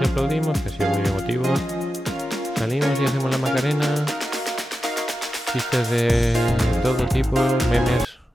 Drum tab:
CC |----------------|----------------|----------------|x---------------|
HH |xx-xxx-xxx-xxx-x|xx-xxx-xxx-xxx-x|xxoxxxoxxxoxxxox|xxoxxxoxxxoxxxox|
SH |xxxxxxxxxxxxxxxx|xxxxxxxxxxxxxxxx|xxxxxxxxxxxxxxxx|xxxxxxxxxxxxxxxx|
CP |----------------|----------------|----------------|----x-------x---|
SD |o---o---o---o---|o-o-o-o-o-o-o-o-|oooooooooooooo--|----o-------o---|
BD |o---o---o---o---|o---o---o---o---|o---o---o-------|o---o---o---o---|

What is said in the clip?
y aplaudimos, que ha sido muy emotivo. Salimos y hacemos la macarena. Chistes de todo tipo, memes,